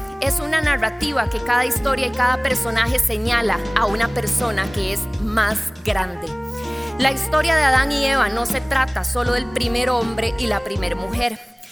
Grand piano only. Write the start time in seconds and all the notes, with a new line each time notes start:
Already playing: A#3 D4 F4 G4
1.38 A#3 D4 F4 A#4
1.76 C4 D4 E4 G#4
1.85 F4
3.25 B3 D4 D#4 F4
4.37 B3 D4 D#4 F4
4.75 A#3 D4 D#4 F4
6.62 A#3 D4 D#4 F4
7.75 A3 C4 D#4 G4
9.24 A#3 C4 F4 F#4
9.62 A#3 C4 F#4 F5
10.73 A#3 D4 F4 G4